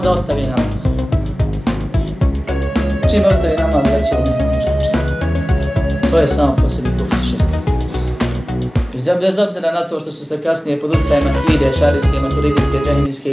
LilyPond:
<<
  \new Staff \with { instrumentName = "Lead electric guitar" } { \time 4/4 \key cis \minor \tempo 4 = 110 r1 | r8 cis''4 dis''8 e''8 e''4 dis''8~ | dis''4 b'8 cis''2 r8 | r1 |
r1 | cis''8. b'4~ b'16 gis'4 gis'4 | }
  \new Staff \with { instrumentName = "Synth arpeggio sound" } { \time 4/4 \key cis \minor bis8 e'8 dis'8 bis16 bis16 e'8 dis'8 bis8 e'8 | cis'8 fis'8 e'8 cis'16 cis'16 fis'8 e'8 cis'8 fis'8 | cis'8 fis'8 e'8 cis'16 cis'16 fis'8 e'8 cis'8 fis'8 | dis'8 gis'8 fis'8 dis'16 dis'16 gis'8 fis'8 dis'8 fis'8 |
r1 | r1 | }
  \new Staff \with { instrumentName = "String machine" } { \clef bass \time 4/4 \key cis \minor << { r1 | r1 | e'1 | fis'1 |
r1 | e'1 | } \\ { <bis, dis fis>1 | <cis e gis>1~ | <cis e gis>1 | <dis fis b>1 |
r1 | <cis e gis>1 | } >> }
  \new Staff \with { instrumentName = "Analog synth bass" } { \clef bass \time 4/4 \key cis \minor gis,,8 gis,,8 gis,,8 bis,,8 gis,,8 gis,,8 gis,,8 gis,,8 | cis,8 cis,8 cis,8 e,8 cis,8 cis,8 cis,8 cis,8 | cis,8 cis,8 cis,8 e,8 cis,8 cis,8 cis,8 cis,8 | b,,8 b,,8 b,,8 dis,8 b,,8 b,,8 b,,8 b,,8 |
r1 | cis,8 cis,8 cis,8 e,8 cis,8 cis,8 cis,8 cis,8 | }
  \new DrumStaff \with { instrumentName = "Drums" } \drummode { \time 4/4 hh16 hh16 hh16 hh16 <hh sn>16 hh16 <hho bd>16 hh16 <hh bd>16 hh16 <hh bd>16 hh16 <hh sn>16 hh16 <hho bd>16 hh16 | <hh bd>16 hh16 hh16 hh16 <hh sn>16 hh16 <hh bd>16 hh16 <hh bd>16 hh16 hh16 hh16 <hh sn>16 hh16 hh16 hh16 | hh16 hh16 hh16 hh16 <hh sn>16 hh16 hh16 hh16 <hh bd>16 hh16 <hh bd>16 hh16 <hh sn>16 hh16 hh16 hh16 | <hh bd>16 hh16 hh16 hh16 <hc hh sn>16 hh16 <hh bd>16 hh16 <hh bd>16 hh16 hh16 hh16 <hc hh sn>16 hh16 hh16 hh16 |
<bd sn>4 r4 r4 r4 | <cymc hh bd>16 hh16 hh16 hh16 <hc hh bd sn>16 hh16 hh16 hh16 <hh bd>16 hh16 hh16 hh16 <hc hh bd sn>16 hh16 hho16 hh16 | }
>>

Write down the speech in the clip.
da ostavi namaz. Čim ostavi namaz, već je u nekom džađu. To je samo po sebi kufr širka. I bez obzira na to što su se kasnije pod utjecajima kide, šarijske, maturidijske, džahmijske